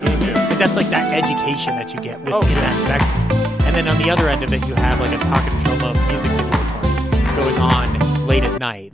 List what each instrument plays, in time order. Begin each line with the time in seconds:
Already playing: analog synth pad E3 B3 A4, analog polysynth F#3 G3 B3 E4, grand piano G5
0.06 clean electric guitar E4, kick, snare, shaker
0.21 snare, closed hi-hat, shaker
0.35 analog polysynth G3 B3 E4 F#4, grand piano E5, muted clean electric guitar stroke, snare, open hi-hat, shaker
0.51 clean electric guitar D4, snare, closed hi-hat, shaker
0.65 snare, shaker
0.80 snare, closed hi-hat, shaker
0.93 analog polysynth G3 B3 E4 A4, clean electric guitar D4, grand piano F#5, open hi-hat, shaker
1.09 closed hi-hat, shaker
1.23 clean electric guitar B3, grand piano A5
1.54 muted clean electric guitar stroke
1.67 clean electric guitar B3, grand piano G5
1.98 clean electric guitar A3
2.12 muted clean electric guitar stroke
2.27 clean electric guitar B3
2.42 double bass A1, analog polysynth G3 A3 C4 E4 G4, clean electric guitar A3, kick, crash, shaker
2.57 clap, closed hi-hat, shaker
2.71 supersaw synth A3 A4, muted clean electric guitar stroke, open hi-hat, shaker
2.86 double bass C2, clean electric guitar C4, closed hi-hat, shaker
3.01 muted clean electric guitar stroke, kick, snare, clap, shaker
3.15 double bass A1, closed hi-hat, shaker
3.30 double bass A2, supersaw synth C4 C5, clean electric guitar D4, open hi-hat, shaker
3.45 clean electric guitar D4, closed hi-hat, shaker
3.59 analog polysynth G3 A3 C4 E4 F#4, supersaw synth E4 E5, kick, shaker
3.74 clean electric guitar C4, closed hi-hat, shaker
3.89 double bass A1, supersaw synth E4 E5, muted clean electric guitar stroke, open hi-hat, shaker
4.03 clean electric guitar E4, closed hi-hat, shaker
4.18 kick, snare, clap, shaker
4.33 clean electric guitar D4, closed hi-hat, shaker
4.48 double bass C#2, muted clean electric guitar stroke, open hi-hat, shaker
4.62 clean electric guitar C4, closed hi-hat, shaker
4.77 double bass D2, analog polysynth F#3 A3 C4 D4 F#4, clean electric guitar D4, kick, shaker
4.92 clap, closed hi-hat, shaker
5.07 supersaw synth D4 D5, muted clean electric guitar stroke, open hi-hat, shaker
5.21 double bass E2, clean electric guitar E4, closed hi-hat, shaker
5.36 muted clean electric guitar stroke, kick, snare, clap, shaker
5.51 double bass D2, closed hi-hat, shaker
5.65 double bass D3, supersaw synth C4 C5, clean electric guitar F#4, open hi-hat, shaker
5.80 clean electric guitar F#4, closed hi-hat, shaker
5.95 analog polysynth F#3 A3 C4 D4 F#4, supersaw synth C4 C5, kick, shaker
6.10 clean electric guitar D4, closed hi-hat, shaker
6.24 double bass D2, supersaw synth A3 A4, muted clean electric guitar stroke, open hi-hat, shaker
6.39 clean electric guitar F#4, closed hi-hat, shaker
6.54 clean electric guitar D4, kick, snare, clap, shaker
6.68 muted clean electric guitar stroke, closed hi-hat, shaker
6.83 double bass C#2, supersaw synth C4 C5, open hi-hat, shaker
6.98 clean electric guitar C4, closed hi-hat, shaker
7.12 double bass D2, analog polysynth G3 B3 D4 F#4 G4, clean electric guitar A3, kick, shaker
7.27 clap, closed hi-hat, shaker
7.42 supersaw synth A3 A4, muted clean electric guitar stroke, open hi-hat, shaker
7.57 double bass E2, clean electric guitar B3, closed hi-hat, shaker
7.71 muted clean electric guitar stroke, kick, snare, clap, shaker
7.86 double bass D2, closed hi-hat, shaker
8.01 double bass D3, supersaw synth B3 B4, clean electric guitar D4, open hi-hat, shaker
8.15 clean electric guitar D4, closed hi-hat, shaker
8.30 analog polysynth G3 B3 D4 F#4 G4, supersaw synth D4 D5, kick, shaker
8.45 clean electric guitar B3, closed hi-hat, shaker